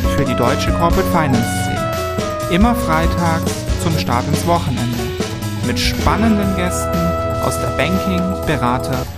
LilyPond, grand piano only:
\new Staff \with { instrumentName = "Grand piano" } { \time 7/4 \key e \major \tempo 4 = 140 e'4 dis'8 cis'4 dis'4 r8 e'8 fis'8 e'8 e'8 b4 | e'4 dis'8 cis'4 dis'4 r8 e'8 fis'8 e'8 e'8 b4 | <e' gis' b' e''>1.~ <e' gis' b' e''>4 | }